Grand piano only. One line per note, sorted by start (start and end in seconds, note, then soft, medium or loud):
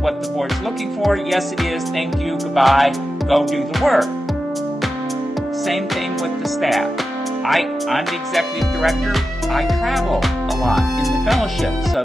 0.00 0.38 D4 medium
0.51 0.92 C4 medium
1.05 1.46 D4 medium
1.59 2.00 C4 medium
2.13 2.54 D4 medium
2.67 3.08 C4 medium
3.21 3.62 D4 medium
3.75 4.16 C4 medium
4.29 4.70 D4 medium
4.83 5.25 C4 medium
5.37 5.78 D4 medium
5.91 6.33 C4 medium
6.45 6.87 D4 medium
6.99 7.41 C4 medium
7.53 7.95 D4 loud
8.07 8.49 C4 medium
8.61 9.03 C4 medium
9.42 9.63 E4 medium
9.69 10.11 F4 medium
10.24 10.65 C4 medium
10.77 11.19 C4 medium
11.59 11.80 E4 medium
11.86 11.94 F4 medium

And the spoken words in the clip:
what the board's looking for? Yes, it is. Thank you. Goodbye. Go do the work. Same thing with the staff. I, I'm the executive director. I travel a lot in the fellowship so